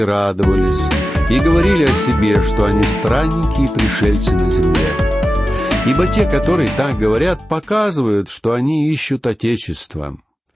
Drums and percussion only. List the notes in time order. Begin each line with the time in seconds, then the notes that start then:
0.43 kick, closed hi-hat
0.55 closed hi-hat
0.67 closed hi-hat
0.79 closed hi-hat
0.91 snare, closed hi-hat
1.03 closed hi-hat
1.15 kick, closed hi-hat
1.27 closed hi-hat
1.39 kick, closed hi-hat
1.51 closed hi-hat
1.63 closed hi-hat
1.75 closed hi-hat
1.87 snare, closed hi-hat
1.99 closed hi-hat
2.11 closed hi-hat
2.23 closed hi-hat
2.35 kick, closed hi-hat
2.47 closed hi-hat
2.59 closed hi-hat
2.71 closed hi-hat
2.83 snare, closed hi-hat
2.95 closed hi-hat
3.07 kick, closed hi-hat
3.19 closed hi-hat
3.31 closed hi-hat
3.43 closed hi-hat
3.55 closed hi-hat
3.67 closed hi-hat
3.79 snare, closed hi-hat
3.91 closed hi-hat
4.03 kick, closed hi-hat
4.15 closed hi-hat
4.27 kick, closed hi-hat
4.39 closed hi-hat
4.51 closed hi-hat
4.63 closed hi-hat
4.75 snare, closed hi-hat
4.87 closed hi-hat
4.99 kick, closed hi-hat
5.11 closed hi-hat
5.23 kick, closed hi-hat
5.35 closed hi-hat
5.47 closed hi-hat
5.59 closed hi-hat
5.71 snare, closed hi-hat
5.83 closed hi-hat
5.95 closed hi-hat
6.07 closed hi-hat
6.19 kick, closed hi-hat
6.31 closed hi-hat
6.43 closed hi-hat
6.55 closed hi-hat
6.67 snare, closed hi-hat
6.79 closed hi-hat
6.91 kick, closed hi-hat
7.03 closed hi-hat
7.15 kick, closed hi-hat
7.27 closed hi-hat
7.39 closed hi-hat
7.51 closed hi-hat
7.63 snare, closed hi-hat
7.75 closed hi-hat
7.87 kick, closed hi-hat
7.99 closed hi-hat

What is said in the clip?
радовались, и говорили о себе, что они странники и пришельцы на земле. Ибо те, которые так говорят, показывают, что они ищут Отечество.